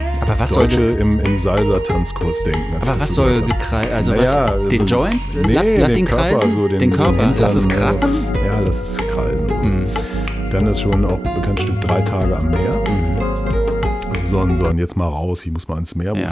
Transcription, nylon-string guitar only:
Already playing: F4
0.61 D#4
1.26 B4
1.57 A#4
1.89 G#4
2.22 A#4
2.54 G#4
2.86 F#4
3.50 F4
3.83 D#4
4.15 F#4
6.42 G#4
7.06 B4
7.70 C#5
8.35 B4
8.99 A#4
9.50 G#4
9.64 F#4
11.25 F4
11.59 F#4
11.91 G#4
12.56 A#4
12.87 G#4
13.20 C5
13.46 C5
13.53 A#4
13.85 G#4
14.49 F#4

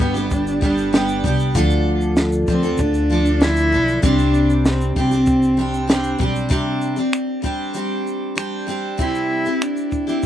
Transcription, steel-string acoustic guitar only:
Already playing: D3
0.00 G3 B3 D4 G4
0.14 G3 B3 D4 G4
0.61 G3 B3 D4 G4
0.93 G3 B3 D4 G4
1.24 G3 B3 D4 G4
1.55 D3 F3 D4 F4 A4
2.48 F3 D4 F4 A4
2.63 D4 F4 A4
3.10 F3 D4 F4 A4
3.40 F3 D4 A4
3.72 F3 D4 A4
4.02 C3 G3 C4 D4 G4
4.96 G3 C4 D4 G4
5.11 C4 D4 G4
5.57 G3 C4 D4 G4
5.88 G3 C4 D4 G4
6.18 G3 C4 D4 G4
6.49 C3 G3 C4 D4 G4
6.96 C4 D4 G4
7.42 G3 C4 D4 G4
7.74 G3 C4 D4 G4
8.35 G3 C4 D4 G4
8.67 G3 C4 D4 G4
8.97 C3 G3 C4 E4 G4
9.45 C4 E4 G4
10.07 C4 E4 G4

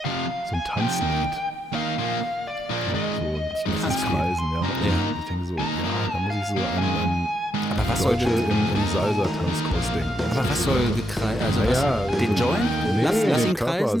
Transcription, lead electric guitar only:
0.04 F5
0.54 G#5
0.81 G5
1.75 F5
2.47 D5
2.95 D#5
3.90 G#5
4.38 C6
4.63 A#5
5.58 A#5
6.15 G#5
6.30 F5
6.78 G#5
7.79 F5
8.26 G#5
8.76 A#5
9.25 A#5
9.76 F5
10.02 F5
11.65 F5
12.09 G#5
12.57 G5
13.04 F5
13.28 D#5

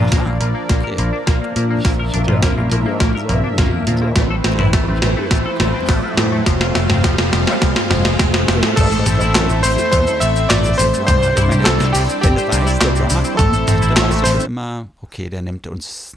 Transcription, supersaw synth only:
Already playing: F3 A#3 D4 A#4 D5
1.85 E5
4.15 A3 C4 E4 B4 C5
6.46 F4 C5 F5
8.77 A3 E4 E5
11.08 G3 D4 D5
13.39 A3 C4 E5

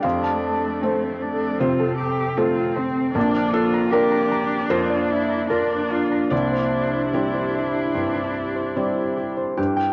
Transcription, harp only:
0.04 C4
0.23 A5
1.80 A4
2.76 C5
3.15 A#3
3.35 D6
3.74 A#5
3.92 A#4
4.12 A#5
4.32 A#5
4.70 A#4
4.90 D5
5.30 A#5
5.50 A#4
5.90 F5
6.11 A#5
6.32 C4
6.52 C5
6.93 C5
7.13 C4
7.34 C5
7.54 C5
7.94 C4
8.15 E4
8.56 C5
8.76 C4
9.17 G4
9.37 C5
9.58 G4
9.77 G5

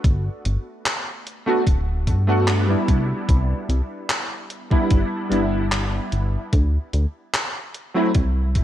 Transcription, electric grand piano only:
Already playing: A3 B3 D4 F#4
1.46 A3 B3 D4 F#4
2.27 A3 B3 D4 F#4
2.67 G3 B3 D4 E4
4.70 G3 B3 D4 E4
5.29 G3 B3 D4 E4
7.94 F#3 A3 C4 E4

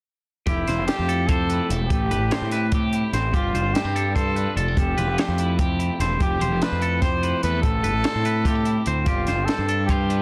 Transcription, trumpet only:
0.48 E4
0.87 G4
1.27 A4
1.88 G4
3.34 F4
3.74 G4
4.15 A4
4.78 G4
6.21 G4
6.62 B4
7.02 C5
7.43 B4
7.63 A4
9.04 F4
9.45 A4
9.86 G4

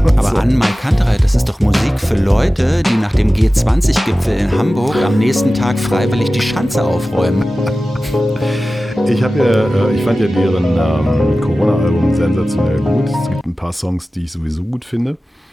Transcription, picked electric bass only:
0.08 G#1
0.36 G#1
0.91 A#1
1.34 B1
1.61 C2
1.74 C2
2.02 E1
2.30 F1
2.58 F1
3.14 F1
3.56 A#1
3.84 G#1
4.12 F1
4.25 F#1
4.39 G1

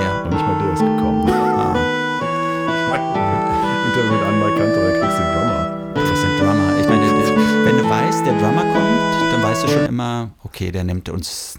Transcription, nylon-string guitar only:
Already playing: E3 G3
0.31 D#3
0.79 A3
1.27 B3 F#4
1.74 B3
2.21 E3
2.68 E4
3.14 G3 G4
3.62 G3
4.10 E3
4.56 E4
5.02 G3 G4
5.48 G3
5.96 D3
6.41 D4
6.88 A3 F#4
7.36 A3
7.83 E3
8.30 G#3
8.74 G#3 E4
9.21 E4
9.67 D3

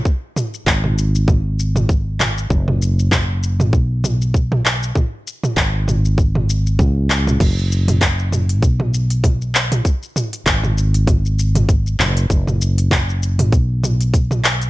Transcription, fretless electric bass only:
0.67 G#1
2.51 F#1
3.73 B1
5.57 G#1
6.79 C#2
7.40 F#1
8.62 B1
10.46 G#1
12.00 F#1
12.30 F#1
13.53 B1

